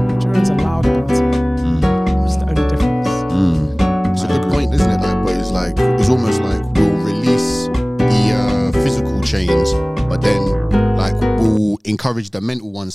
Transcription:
Already playing: B2 G3 D4 F#4
0.09 B1, closed hi-hat
0.34 G3 D4 F#4, closed hi-hat
0.58 E1, kick, cross-stick, closed hi-hat
0.83 C#2 C#3 B3 E4 G4, kick, closed hi-hat
1.08 B3 E4 G4, closed hi-hat
1.33 cross-stick, closed hi-hat
1.57 kick, closed hi-hat
1.82 F#2 F#3 E4 A#4 C#5, kick, closed hi-hat
2.07 C#2, cross-stick, closed hi-hat
2.31 closed hi-hat
2.55 C#2 D4 A4 C#5, kick, closed hi-hat
2.80 B1 B3, kick, cross-stick, closed hi-hat
3.05 D4 A4 C#5, closed hi-hat
3.30 closed hi-hat
3.54 kick, closed hi-hat
3.79 F#2 F#3 D4 A4 C#5, kick, cross-stick, closed hi-hat
4.04 F#2, closed hi-hat
4.29 D4 A4 C#5, closed hi-hat
4.53 C#2, kick, cross-stick, closed hi-hat
4.78 F#1 F#3 E4 A4 C#5, kick, closed hi-hat
5.03 E4 A4 C#5, closed hi-hat
5.27 cross-stick, closed hi-hat
5.52 kick, closed hi-hat
5.76 B1 B2 A3 D#4 G4, kick, closed hi-hat
6.01 F#2, cross-stick, closed hi-hat
6.26 A3 D#4 G4, closed hi-hat
6.51 B1, kick, closed hi-hat
6.75 E2 E3 B3 D4 G4, kick, cross-stick, closed hi-hat
7.00 closed hi-hat
7.25 B3 D4 G4, closed hi-hat
7.49 kick, closed hi-hat
7.74 B1 B2, kick, cross-stick, closed hi-hat
7.99 B1 B3 D4 G4, closed hi-hat
8.24 closed hi-hat
8.48 E2, kick, cross-stick, closed hi-hat
8.73 C#2 C#3 B3 E4 G4, kick, closed hi-hat
8.98 closed hi-hat
9.22 cross-stick, closed hi-hat
9.47 C#4 G4 B4, kick, closed hi-hat
9.72 D#2 D#3, kick, closed hi-hat
9.97 B1, cross-stick, closed hi-hat
10.21 C#4 G4 B4, closed hi-hat
10.46 A1, kick, closed hi-hat
10.71 G#1 G#3 B3 F#4 A#4
11.21 B3 F#4 A#4
11.45 D#2

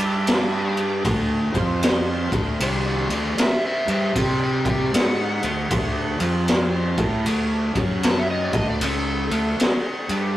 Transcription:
Already playing: G2 G3 D4 G4 D5 E5
0.27 snare, ride
0.77 ride
1.04 D2 D3 A3 D4, kick, ride
1.52 F2 F3 C4 F4 C5, kick, ride
1.83 snare, ride
2.31 D2 D3 A3 D4 C5 F#5, kick, ride
2.59 C2 C3 G3 C4 F#4 D5, ride
2.88 F#4 D5
3.09 D2 D3 A3 D4, ride
3.13 F#4 D5
3.36 C5 E5, muted distorted electric guitar stroke, muted fingered electric bass stroke, snare, ride
3.66 C5 E5
3.86 G2 G3 D4 G4, ride
3.91 C5 E5
4.15 C3 C4 G4 C5 D5 G5, kick, ride
4.43 D5 G5
4.65 D5, kick, ride
4.70 G5
4.92 G#2 D3 G#3 D#4 F#4 G#4 C5 F#5, snare, ride
5.42 D2 D3 A3, ride
5.70 D2 D3 A3 D4, kick, ride
6.20 F2 F3 C4 F4 C5, ride
6.48 snare, ride
6.97 A2 A3 E4 A4, kick, ride
7.25 D2 D3 A3 D4, ride
7.75 F#2 F#3 C#4 F#4 C#5, kick, ride
8.03 A5, snare, ride
8.19 E5
8.30 D#5
8.44 D5
8.53 D2 D3 A3 D4 C5 D#5 F#5, kick, ride
8.70 D5
8.81 C#2 C#3 G#3 C#4 A4, ride
9.30 D2 D3 A3 D4, ride
9.59 muted fingered electric bass stroke, muted distorted electric guitar stroke, snare, ride
10.09 G2 G3 D4 G4, ride

